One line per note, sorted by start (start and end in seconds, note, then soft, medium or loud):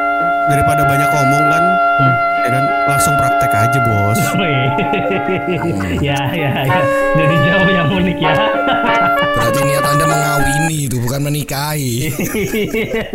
0.00 0.52 D4 medium
0.00 0.83 G#4 medium
0.00 6.02 F5 loud
0.20 0.75 F3 medium
0.52 1.13 D4 medium
0.83 1.45 G#4 medium
1.13 1.68 A#2 medium
1.13 2.37 D4 medium
1.45 2.68 G#4 medium
2.06 2.61 F3 medium
2.37 2.99 D4 medium
2.68 3.01 G#4 medium
2.98 3.54 A#2 medium
2.98 4.20 D4 medium
3.30 4.51 G#4 medium
3.90 4.46 F3 medium
4.22 4.83 D4 medium
4.52 5.14 G#4 medium
4.83 5.39 A#2 medium
4.83 6.06 D4 medium
5.15 6.37 G#4 medium
5.75 6.31 F3 medium
6.07 6.65 D4 medium
6.38 6.65 G#4 medium
6.68 7.24 A#2 medium
6.68 7.92 D4 medium
6.68 6.78 F#4 medium
6.68 6.76 A#4 medium
6.68 7.33 C#5 medium
7.01 8.23 G#4 medium
7.31 7.92 D5 loud
7.61 8.17 F3 medium
7.92 8.53 D4 medium
8.23 8.31 F#4 medium
8.23 8.85 G#4 medium
8.23 8.32 A#4 medium
8.23 8.57 C#5 medium
8.53 9.09 A#2 medium
8.53 9.77 D4 medium
8.53 8.86 F5 medium
8.86 10.08 G#4 medium
8.86 8.96 A#4 medium
8.86 8.95 D5 medium
8.86 9.15 F5 medium
9.16 9.50 D5 medium
9.47 10.02 F3 medium
9.47 9.81 C#5 medium
9.78 10.39 D4 medium
9.78 10.13 D5 medium
10.09 10.42 G#4 medium
10.09 10.40 F5 medium
10.39 10.68 A#2 medium
10.39 10.68 D4 medium
10.39 10.68 G#5 loud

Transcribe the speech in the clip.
Daripada banyak ngomong kan, Hmm. ya kan langsung praktek aja bos. Ya, ya, ya. Jadi jauh ya Monik ya. berarti niat anda mengawini itu bukan menikahi